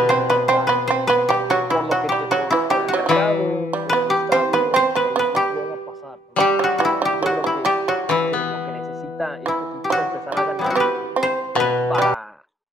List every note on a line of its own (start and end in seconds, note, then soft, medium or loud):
0.00 2.31 B2 medium
0.00 0.69 E3 medium
0.00 0.15 B3 medium
0.00 1.54 E4 medium
0.00 1.28 G4 medium
0.00 0.15 B4 loud
0.09 0.29 C4 medium
0.09 0.36 C5 medium
0.30 0.49 B3 medium
0.30 0.54 B4 medium
0.48 0.68 C4 medium
0.48 0.73 C5 medium
0.67 0.88 B3 medium
0.67 0.94 B4 medium
0.88 1.09 C4 medium
0.88 1.13 C5 medium
1.07 1.29 B3 medium
1.07 2.85 B4 medium
1.29 1.49 G3 medium
1.29 1.56 G4 medium
1.50 1.70 F#3 medium
1.50 1.91 F#4 medium
1.70 1.90 E3 medium
1.70 2.50 E4 medium
1.91 2.11 F#3 medium
1.91 2.15 F#4 medium
2.09 2.31 G3 medium
2.09 2.37 G4 medium
2.31 2.50 F#3 medium
2.31 2.76 F#4 medium
2.50 2.71 E3 medium
2.50 3.09 E4 medium
2.70 2.90 G3 medium
2.70 2.94 G4 medium
2.88 4.16 F#4 medium
2.94 3.05 F#3 medium
3.06 5.54 E3 medium
3.06 3.12 F#3 medium
3.06 5.35 E4 medium
3.11 3.68 E3 medium
3.73 3.92 G3 medium
3.89 4.31 B3 medium
3.89 4.38 B4 medium
4.10 5.36 G4 medium
4.32 4.52 C4 medium
4.32 4.59 C5 medium
4.53 4.72 B3 medium
4.53 4.82 B4 medium
4.74 4.93 C4 medium
4.74 5.02 C5 medium
4.95 5.14 B3 medium
4.95 5.19 B4 medium
5.16 5.34 B3 medium
5.16 6.97 B4 medium
5.35 5.93 G3 medium
5.35 6.40 G4 medium
6.36 8.99 G3 soft
6.36 6.59 G3 medium
6.40 6.70 G4 loud
6.59 6.80 F#3 medium
6.64 6.78 F#4 medium
6.78 7.00 E3 medium
6.78 7.11 F#4 medium
6.85 7.46 E4 medium
7.02 7.22 G3 medium
7.02 7.32 G4 medium
7.23 7.43 F#3 medium
7.23 7.71 F#4 medium
7.44 7.64 E3 medium
7.44 8.11 E4 medium
7.65 7.86 G3 medium
7.65 7.94 G4 medium
7.88 8.09 F#3 medium
7.88 9.90 F#4 medium
8.09 10.74 E3 medium
8.09 9.41 E3 medium
8.09 9.48 E4 medium
8.33 10.12 B3 soft
9.46 9.87 E3 medium
9.46 10.66 E4 medium
9.84 9.98 G4 soft
9.90 10.16 F#3 medium
9.90 10.43 F#4 medium
10.16 10.30 E3 medium
10.32 10.72 G3 medium
10.37 10.59 G4 medium
10.59 10.76 G3 soft
10.59 11.29 B3 soft
10.59 10.70 F#4 medium
10.64 10.86 C4 soft
10.64 12.14 E4 soft
10.70 12.08 F#4 medium
10.75 11.14 B3 medium
10.75 12.01 G4 medium
10.80 11.29 B4 medium
11.16 11.55 C4 medium
11.23 11.66 C5 loud
11.55 12.14 B2 medium
11.55 11.96 B3 medium
11.60 11.94 B4 medium
11.95 12.14 G3 medium
11.95 12.14 B4 medium
12.02 12.14 G4 medium